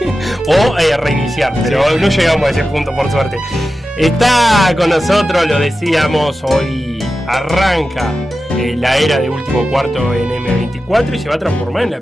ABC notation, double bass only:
X:1
M:4/4
L:1/8
Q:"Swing" 1/4=121
K:Em
V:1 name="Double bass" clef=bass
F,,,2 A,,,2 B,,,2 A,,,2 | E,,,2 F,,,2 G,,,2 C,,2 | B,,,2 D,,2 E,,2 ^G,,2 | E,,2 D,,2 C,,2 ^C,,2 |
D,,2 E,,2 F,,2 D,,2 | G,,,2 B,,,2 D,,2 F,,2 |]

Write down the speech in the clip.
O eh, reiniciar, pero Sí. no llegamos a ese punto por suerte. Está con nosotros, lo decíamos, hoy arranca eh, la era de último cuarto en M24 y se va a transformar en la